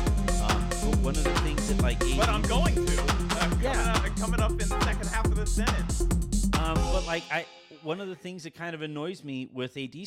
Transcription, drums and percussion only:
0.07 kick, closed hi-hat, ride
0.17 closed hi-hat
0.28 cross-stick, open hi-hat, ride
0.39 closed hi-hat
0.50 kick, clap, closed hi-hat, ride
0.61 closed hi-hat
0.71 cross-stick, open hi-hat, ride
0.82 closed hi-hat
0.93 kick, closed hi-hat, ride
1.04 closed hi-hat
1.15 open hi-hat, ride
1.25 cross-stick, closed hi-hat
1.36 kick, clap, closed hi-hat, ride
1.47 closed hi-hat
1.58 cross-stick, open hi-hat, ride
1.69 closed hi-hat
1.79 kick, closed hi-hat, ride
1.90 closed hi-hat
2.01 cross-stick, open hi-hat, ride
2.12 closed hi-hat
2.22 kick, clap, closed hi-hat, ride
2.33 closed hi-hat
2.44 kick, cross-stick, open hi-hat, ride
2.55 closed hi-hat
2.66 kick, closed hi-hat, ride
2.77 closed hi-hat
2.87 open hi-hat, ride
2.98 cross-stick, clap, closed hi-hat
3.09 kick, clap, closed hi-hat, ride
3.20 closed hi-hat
3.30 clap, open hi-hat, ride
3.41 clap, closed hi-hat
3.52 kick, closed hi-hat
3.63 closed hi-hat
3.74 open hi-hat
3.84 closed hi-hat
3.95 kick, clap, closed hi-hat
4.06 closed hi-hat
4.17 open hi-hat
4.28 closed hi-hat
4.38 kick, closed hi-hat
4.49 closed hi-hat
4.60 open hi-hat
4.71 closed hi-hat
4.81 kick, clap, closed hi-hat
4.92 closed hi-hat
5.03 open hi-hat
5.14 closed hi-hat
5.25 kick, closed hi-hat
5.36 closed hi-hat
5.46 open hi-hat
5.57 closed hi-hat
5.68 kick, clap, closed hi-hat
5.79 closed hi-hat
5.89 kick, open hi-hat
6.00 closed hi-hat
6.11 kick, closed hi-hat
6.22 closed hi-hat
6.33 open hi-hat
6.43 closed hi-hat
6.54 kick, clap, closed hi-hat
6.65 closed hi-hat
6.76 kick, crash

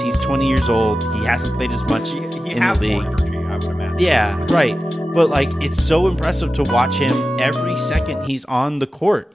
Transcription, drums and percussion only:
0.14 kick, closed hi-hat
0.57 kick, closed hi-hat
1.01 closed hi-hat
1.45 closed hi-hat
1.88 snare, closed hi-hat
2.32 closed hi-hat
2.75 kick, closed hi-hat
3.18 kick, closed hi-hat
3.61 closed hi-hat
4.05 closed hi-hat
4.48 snare, closed hi-hat
4.91 closed hi-hat
5.35 closed hi-hat
5.78 kick, closed hi-hat
6.23 closed hi-hat
6.65 closed hi-hat
7.08 snare, closed hi-hat
7.53 closed hi-hat
7.95 kick, closed hi-hat

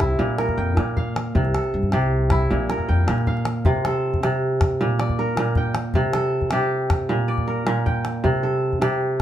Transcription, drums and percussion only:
0.00 calabash thump, calabash click
0.38 calabash click
0.49 calabash thump
0.77 calabash click
0.97 calabash thump
1.16 calabash click
1.35 calabash thump
1.45 calabash click
1.55 calabash click
1.64 calabash click
1.83 calabash thump
1.92 calabash click
2.02 calabash click
2.30 calabash thump, calabash click
2.40 calabash click
2.70 calabash click
2.79 calabash thump
2.89 calabash click
3.08 calabash click
3.18 calabash click
3.27 calabash thump
3.37 calabash click
3.45 calabash click
3.65 calabash thump
3.85 calabash click
4.14 calabash thump
4.23 calabash click
4.61 calabash thump, calabash click
5.00 calabash click
5.09 calabash thump
5.37 calabash click
5.55 calabash thump
5.75 calabash click
5.94 calabash thump
6.13 calabash click
6.41 calabash thump
6.51 calabash click
6.90 calabash thump, calabash click
7.38 calabash thump
7.67 calabash click
7.87 calabash thump
8.05 calabash click
8.24 calabash thump
8.73 calabash thump
8.82 calabash click

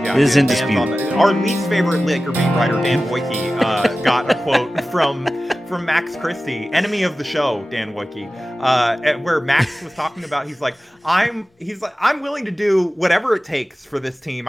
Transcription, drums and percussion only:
0.05 tambourine
0.24 tambourine
0.48 tambourine
0.86 tambourine
0.98 tambourine
1.48 tambourine
1.91 tambourine
2.11 tambourine
2.34 tambourine
2.54 tambourine
2.85 tambourine
2.96 tambourine
3.34 tambourine
3.77 tambourine
3.96 tambourine

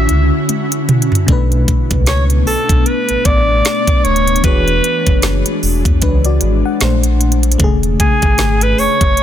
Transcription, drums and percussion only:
0.09 closed hi-hat
0.49 closed hi-hat, high tom
0.72 closed hi-hat
0.89 closed hi-hat, mid tom, open hi-hat
1.02 closed hi-hat
1.12 closed hi-hat, floor tom
1.28 kick, closed hi-hat
1.52 closed hi-hat
1.68 kick, closed hi-hat
1.91 kick, closed hi-hat
2.06 snare, closed hi-hat
2.30 closed hi-hat
2.47 open hi-hat
2.69 kick, closed hi-hat
2.86 closed hi-hat
3.09 closed hi-hat
3.25 kick, closed hi-hat
3.65 snare, closed hi-hat
3.87 kick, closed hi-hat
4.05 closed hi-hat
4.16 closed hi-hat
4.27 closed hi-hat
4.36 closed hi-hat
4.44 kick, closed hi-hat
4.68 closed hi-hat
4.84 closed hi-hat
5.07 kick, closed hi-hat
5.22 snare, closed hi-hat
5.46 closed hi-hat
5.63 open hi-hat
5.85 kick, closed hi-hat
6.02 kick, closed hi-hat
6.24 closed hi-hat
6.41 closed hi-hat
6.81 snare, closed hi-hat
7.03 closed hi-hat
7.21 closed hi-hat
7.32 closed hi-hat
7.43 closed hi-hat
7.52 closed hi-hat
7.60 kick, closed hi-hat
7.83 closed hi-hat
8.00 kick, closed hi-hat
8.22 kick, closed hi-hat
8.38 snare, closed hi-hat
8.61 closed hi-hat
8.78 open hi-hat
9.01 kick, closed hi-hat
9.17 closed hi-hat

